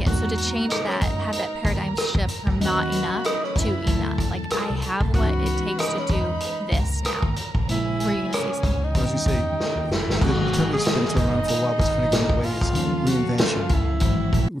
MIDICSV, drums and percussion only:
0, 0, Header, 1, 2, 480
1, 0, Start_track
1, 0, Key_signature, 5, "minor"
1, 0, Tempo, 634249
1, 52, Time_signature, 4, 2, 24, 8
1, 10964, End_track
2, 0, Start_track
2, 0, Title_t, "Drums"
2, 47, Note_on_c, 9, 42, 68
2, 49, Note_on_c, 9, 36, 105
2, 123, Note_off_c, 9, 42, 0
2, 125, Note_off_c, 9, 36, 0
2, 285, Note_on_c, 9, 42, 57
2, 361, Note_off_c, 9, 42, 0
2, 531, Note_on_c, 9, 42, 78
2, 542, Note_on_c, 9, 37, 103
2, 606, Note_off_c, 9, 42, 0
2, 617, Note_off_c, 9, 37, 0
2, 679, Note_on_c, 9, 37, 32
2, 755, Note_off_c, 9, 37, 0
2, 767, Note_on_c, 9, 42, 69
2, 771, Note_on_c, 9, 36, 80
2, 843, Note_off_c, 9, 42, 0
2, 846, Note_off_c, 9, 36, 0
2, 1003, Note_on_c, 9, 42, 76
2, 1078, Note_off_c, 9, 42, 0
2, 1247, Note_on_c, 9, 36, 83
2, 1258, Note_on_c, 9, 42, 65
2, 1323, Note_off_c, 9, 36, 0
2, 1334, Note_off_c, 9, 42, 0
2, 1491, Note_on_c, 9, 42, 92
2, 1499, Note_on_c, 9, 37, 87
2, 1567, Note_off_c, 9, 42, 0
2, 1575, Note_off_c, 9, 37, 0
2, 1626, Note_on_c, 9, 36, 91
2, 1702, Note_off_c, 9, 36, 0
2, 1729, Note_on_c, 9, 42, 66
2, 1804, Note_off_c, 9, 42, 0
2, 1870, Note_on_c, 9, 36, 81
2, 1886, Note_on_c, 9, 37, 29
2, 1945, Note_off_c, 9, 36, 0
2, 1961, Note_off_c, 9, 37, 0
2, 1976, Note_on_c, 9, 42, 73
2, 2052, Note_off_c, 9, 42, 0
2, 2210, Note_on_c, 9, 42, 60
2, 2285, Note_off_c, 9, 42, 0
2, 2455, Note_on_c, 9, 42, 82
2, 2466, Note_on_c, 9, 37, 102
2, 2531, Note_off_c, 9, 42, 0
2, 2542, Note_off_c, 9, 37, 0
2, 2604, Note_on_c, 9, 37, 33
2, 2679, Note_off_c, 9, 37, 0
2, 2693, Note_on_c, 9, 36, 82
2, 2694, Note_on_c, 9, 42, 70
2, 2768, Note_off_c, 9, 36, 0
2, 2770, Note_off_c, 9, 42, 0
2, 2926, Note_on_c, 9, 42, 76
2, 2932, Note_on_c, 9, 36, 78
2, 3002, Note_off_c, 9, 42, 0
2, 3007, Note_off_c, 9, 36, 0
2, 3166, Note_on_c, 9, 36, 81
2, 3178, Note_on_c, 9, 42, 67
2, 3242, Note_off_c, 9, 36, 0
2, 3254, Note_off_c, 9, 42, 0
2, 3408, Note_on_c, 9, 42, 100
2, 3417, Note_on_c, 9, 37, 92
2, 3484, Note_off_c, 9, 42, 0
2, 3492, Note_off_c, 9, 37, 0
2, 3647, Note_on_c, 9, 42, 66
2, 3723, Note_off_c, 9, 42, 0
2, 3788, Note_on_c, 9, 36, 86
2, 3864, Note_off_c, 9, 36, 0
2, 3890, Note_on_c, 9, 36, 108
2, 3891, Note_on_c, 9, 42, 69
2, 3965, Note_off_c, 9, 36, 0
2, 3966, Note_off_c, 9, 42, 0
2, 4130, Note_on_c, 9, 42, 60
2, 4206, Note_off_c, 9, 42, 0
2, 4378, Note_on_c, 9, 42, 79
2, 4389, Note_on_c, 9, 37, 102
2, 4454, Note_off_c, 9, 42, 0
2, 4465, Note_off_c, 9, 37, 0
2, 4523, Note_on_c, 9, 37, 31
2, 4599, Note_off_c, 9, 37, 0
2, 4612, Note_on_c, 9, 42, 72
2, 4613, Note_on_c, 9, 36, 87
2, 4688, Note_off_c, 9, 42, 0
2, 4689, Note_off_c, 9, 36, 0
2, 4847, Note_on_c, 9, 42, 81
2, 4923, Note_off_c, 9, 42, 0
2, 5087, Note_on_c, 9, 36, 85
2, 5100, Note_on_c, 9, 42, 67
2, 5163, Note_off_c, 9, 36, 0
2, 5175, Note_off_c, 9, 42, 0
2, 5333, Note_on_c, 9, 42, 96
2, 5341, Note_on_c, 9, 37, 88
2, 5408, Note_off_c, 9, 42, 0
2, 5416, Note_off_c, 9, 37, 0
2, 5468, Note_on_c, 9, 36, 90
2, 5543, Note_off_c, 9, 36, 0
2, 5573, Note_on_c, 9, 42, 71
2, 5648, Note_off_c, 9, 42, 0
2, 5712, Note_on_c, 9, 36, 83
2, 5787, Note_off_c, 9, 36, 0
2, 5819, Note_on_c, 9, 42, 74
2, 5894, Note_off_c, 9, 42, 0
2, 6055, Note_on_c, 9, 42, 59
2, 6130, Note_off_c, 9, 42, 0
2, 6300, Note_on_c, 9, 42, 76
2, 6311, Note_on_c, 9, 37, 107
2, 6376, Note_off_c, 9, 42, 0
2, 6387, Note_off_c, 9, 37, 0
2, 6534, Note_on_c, 9, 36, 85
2, 6536, Note_on_c, 9, 42, 73
2, 6610, Note_off_c, 9, 36, 0
2, 6612, Note_off_c, 9, 42, 0
2, 6771, Note_on_c, 9, 42, 80
2, 6773, Note_on_c, 9, 36, 78
2, 6847, Note_off_c, 9, 42, 0
2, 6849, Note_off_c, 9, 36, 0
2, 7009, Note_on_c, 9, 36, 84
2, 7021, Note_on_c, 9, 42, 67
2, 7085, Note_off_c, 9, 36, 0
2, 7097, Note_off_c, 9, 42, 0
2, 7268, Note_on_c, 9, 38, 49
2, 7344, Note_off_c, 9, 38, 0
2, 7504, Note_on_c, 9, 38, 72
2, 7580, Note_off_c, 9, 38, 0
2, 7645, Note_on_c, 9, 38, 70
2, 7721, Note_off_c, 9, 38, 0
2, 7731, Note_on_c, 9, 36, 108
2, 7733, Note_on_c, 9, 49, 86
2, 7806, Note_off_c, 9, 36, 0
2, 7808, Note_off_c, 9, 49, 0
2, 7971, Note_on_c, 9, 42, 62
2, 8047, Note_off_c, 9, 42, 0
2, 8213, Note_on_c, 9, 42, 84
2, 8224, Note_on_c, 9, 38, 106
2, 8289, Note_off_c, 9, 42, 0
2, 8300, Note_off_c, 9, 38, 0
2, 8362, Note_on_c, 9, 38, 33
2, 8438, Note_off_c, 9, 38, 0
2, 8449, Note_on_c, 9, 42, 71
2, 8451, Note_on_c, 9, 36, 83
2, 8525, Note_off_c, 9, 42, 0
2, 8527, Note_off_c, 9, 36, 0
2, 8687, Note_on_c, 9, 42, 79
2, 8763, Note_off_c, 9, 42, 0
2, 8927, Note_on_c, 9, 36, 82
2, 8939, Note_on_c, 9, 42, 67
2, 9002, Note_off_c, 9, 36, 0
2, 9015, Note_off_c, 9, 42, 0
2, 9172, Note_on_c, 9, 42, 101
2, 9180, Note_on_c, 9, 38, 91
2, 9247, Note_off_c, 9, 42, 0
2, 9255, Note_off_c, 9, 38, 0
2, 9305, Note_on_c, 9, 36, 92
2, 9381, Note_off_c, 9, 36, 0
2, 9410, Note_on_c, 9, 46, 50
2, 9485, Note_off_c, 9, 46, 0
2, 9547, Note_on_c, 9, 36, 87
2, 9622, Note_off_c, 9, 36, 0
2, 9648, Note_on_c, 9, 42, 74
2, 9724, Note_off_c, 9, 42, 0
2, 9887, Note_on_c, 9, 42, 62
2, 9963, Note_off_c, 9, 42, 0
2, 10127, Note_on_c, 9, 42, 79
2, 10137, Note_on_c, 9, 38, 108
2, 10202, Note_off_c, 9, 42, 0
2, 10213, Note_off_c, 9, 38, 0
2, 10362, Note_on_c, 9, 42, 70
2, 10368, Note_on_c, 9, 36, 82
2, 10438, Note_off_c, 9, 42, 0
2, 10444, Note_off_c, 9, 36, 0
2, 10596, Note_on_c, 9, 42, 82
2, 10607, Note_on_c, 9, 36, 82
2, 10672, Note_off_c, 9, 42, 0
2, 10682, Note_off_c, 9, 36, 0
2, 10843, Note_on_c, 9, 36, 86
2, 10851, Note_on_c, 9, 42, 69
2, 10919, Note_off_c, 9, 36, 0
2, 10927, Note_off_c, 9, 42, 0
2, 10964, End_track
0, 0, End_of_file